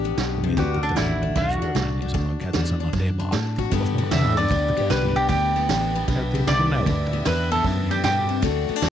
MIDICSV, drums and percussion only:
0, 0, Header, 1, 2, 480
1, 0, Start_track
1, 0, Key_signature, 1, "major"
1, 0, Tempo, 392670
1, 707, Time_signature, 4, 2, 24, 8
1, 10862, End_track
2, 0, Start_track
2, 0, Title_t, "Drums"
2, 45, Note_on_c, 9, 42, 61
2, 167, Note_off_c, 9, 42, 0
2, 214, Note_on_c, 9, 38, 107
2, 214, Note_on_c, 9, 42, 63
2, 336, Note_off_c, 9, 38, 0
2, 336, Note_off_c, 9, 42, 0
2, 697, Note_on_c, 9, 36, 114
2, 701, Note_on_c, 9, 42, 65
2, 820, Note_off_c, 9, 36, 0
2, 823, Note_off_c, 9, 42, 0
2, 1020, Note_on_c, 9, 42, 63
2, 1142, Note_off_c, 9, 42, 0
2, 1180, Note_on_c, 9, 38, 109
2, 1180, Note_on_c, 9, 42, 68
2, 1302, Note_off_c, 9, 38, 0
2, 1302, Note_off_c, 9, 42, 0
2, 1661, Note_on_c, 9, 36, 110
2, 1663, Note_on_c, 9, 42, 60
2, 1783, Note_off_c, 9, 36, 0
2, 1785, Note_off_c, 9, 42, 0
2, 1985, Note_on_c, 9, 42, 60
2, 2107, Note_off_c, 9, 42, 0
2, 2147, Note_on_c, 9, 38, 110
2, 2147, Note_on_c, 9, 42, 62
2, 2269, Note_off_c, 9, 38, 0
2, 2269, Note_off_c, 9, 42, 0
2, 2624, Note_on_c, 9, 36, 111
2, 2624, Note_on_c, 9, 42, 61
2, 2746, Note_off_c, 9, 36, 0
2, 2746, Note_off_c, 9, 42, 0
2, 2942, Note_on_c, 9, 42, 60
2, 3064, Note_off_c, 9, 42, 0
2, 3098, Note_on_c, 9, 38, 106
2, 3098, Note_on_c, 9, 42, 56
2, 3221, Note_off_c, 9, 38, 0
2, 3221, Note_off_c, 9, 42, 0
2, 3585, Note_on_c, 9, 42, 59
2, 3586, Note_on_c, 9, 36, 109
2, 3707, Note_off_c, 9, 42, 0
2, 3708, Note_off_c, 9, 36, 0
2, 3902, Note_on_c, 9, 42, 61
2, 4024, Note_off_c, 9, 42, 0
2, 4063, Note_on_c, 9, 38, 111
2, 4063, Note_on_c, 9, 42, 61
2, 4185, Note_off_c, 9, 38, 0
2, 4185, Note_off_c, 9, 42, 0
2, 4382, Note_on_c, 9, 36, 75
2, 4504, Note_off_c, 9, 36, 0
2, 4543, Note_on_c, 9, 51, 95
2, 4546, Note_on_c, 9, 36, 120
2, 4665, Note_off_c, 9, 51, 0
2, 4669, Note_off_c, 9, 36, 0
2, 4862, Note_on_c, 9, 51, 64
2, 4984, Note_off_c, 9, 51, 0
2, 5026, Note_on_c, 9, 38, 111
2, 5026, Note_on_c, 9, 51, 95
2, 5148, Note_off_c, 9, 38, 0
2, 5148, Note_off_c, 9, 51, 0
2, 5349, Note_on_c, 9, 51, 68
2, 5471, Note_off_c, 9, 51, 0
2, 5509, Note_on_c, 9, 36, 114
2, 5510, Note_on_c, 9, 51, 87
2, 5631, Note_off_c, 9, 36, 0
2, 5632, Note_off_c, 9, 51, 0
2, 5829, Note_on_c, 9, 51, 72
2, 5951, Note_off_c, 9, 51, 0
2, 5990, Note_on_c, 9, 38, 116
2, 5990, Note_on_c, 9, 51, 80
2, 6112, Note_off_c, 9, 38, 0
2, 6112, Note_off_c, 9, 51, 0
2, 6307, Note_on_c, 9, 51, 62
2, 6429, Note_off_c, 9, 51, 0
2, 6471, Note_on_c, 9, 36, 110
2, 6472, Note_on_c, 9, 51, 90
2, 6594, Note_off_c, 9, 36, 0
2, 6595, Note_off_c, 9, 51, 0
2, 6788, Note_on_c, 9, 51, 60
2, 6910, Note_off_c, 9, 51, 0
2, 6955, Note_on_c, 9, 38, 122
2, 6955, Note_on_c, 9, 51, 90
2, 7077, Note_off_c, 9, 38, 0
2, 7077, Note_off_c, 9, 51, 0
2, 7267, Note_on_c, 9, 51, 63
2, 7389, Note_off_c, 9, 51, 0
2, 7432, Note_on_c, 9, 36, 112
2, 7434, Note_on_c, 9, 51, 86
2, 7554, Note_off_c, 9, 36, 0
2, 7556, Note_off_c, 9, 51, 0
2, 7748, Note_on_c, 9, 51, 70
2, 7870, Note_off_c, 9, 51, 0
2, 7912, Note_on_c, 9, 38, 115
2, 7912, Note_on_c, 9, 51, 88
2, 8034, Note_off_c, 9, 38, 0
2, 8034, Note_off_c, 9, 51, 0
2, 8227, Note_on_c, 9, 51, 69
2, 8349, Note_off_c, 9, 51, 0
2, 8388, Note_on_c, 9, 51, 90
2, 8390, Note_on_c, 9, 36, 112
2, 8510, Note_off_c, 9, 51, 0
2, 8513, Note_off_c, 9, 36, 0
2, 8707, Note_on_c, 9, 51, 68
2, 8829, Note_off_c, 9, 51, 0
2, 8866, Note_on_c, 9, 38, 118
2, 8866, Note_on_c, 9, 51, 97
2, 8988, Note_off_c, 9, 38, 0
2, 8988, Note_off_c, 9, 51, 0
2, 9183, Note_on_c, 9, 51, 77
2, 9305, Note_off_c, 9, 51, 0
2, 9344, Note_on_c, 9, 51, 96
2, 9345, Note_on_c, 9, 36, 122
2, 9467, Note_off_c, 9, 36, 0
2, 9467, Note_off_c, 9, 51, 0
2, 9665, Note_on_c, 9, 51, 67
2, 9787, Note_off_c, 9, 51, 0
2, 9825, Note_on_c, 9, 38, 125
2, 9825, Note_on_c, 9, 51, 88
2, 9947, Note_off_c, 9, 38, 0
2, 9947, Note_off_c, 9, 51, 0
2, 10140, Note_on_c, 9, 51, 68
2, 10262, Note_off_c, 9, 51, 0
2, 10301, Note_on_c, 9, 51, 83
2, 10302, Note_on_c, 9, 36, 127
2, 10424, Note_off_c, 9, 36, 0
2, 10424, Note_off_c, 9, 51, 0
2, 10622, Note_on_c, 9, 51, 59
2, 10744, Note_off_c, 9, 51, 0
2, 10782, Note_on_c, 9, 38, 107
2, 10782, Note_on_c, 9, 51, 83
2, 10862, Note_off_c, 9, 38, 0
2, 10862, Note_off_c, 9, 51, 0
2, 10862, End_track
0, 0, End_of_file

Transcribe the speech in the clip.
kun mietittiin, että mihin mennään syömään, niin sanoin, käytin sanaa debaatti, kun olisi voinut ihan hyvin sanoa, että käytiin, käytiin niin kuin neuvottelua siitä, että mihinkä mennään.